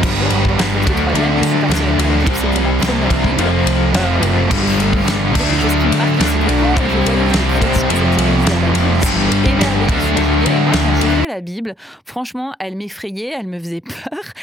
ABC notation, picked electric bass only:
X:1
M:4/4
L:1/8
Q:1/4=106
K:Gmix
V:1 name="Picked electric bass" clef=bass
G,,, G,,, G,,, D,, D,, D, D,, D,, | C,, C,, C,, C,, F,,, C,, F,,, ^F,,, | G,,, G,,, G,,, D,, D,, D, D,, B,,, | C,, C,, C,, C,, F,,, C,, F,,, F,,, |
G,,, G,,, G,,, D,, D,, D, D,, D,, |]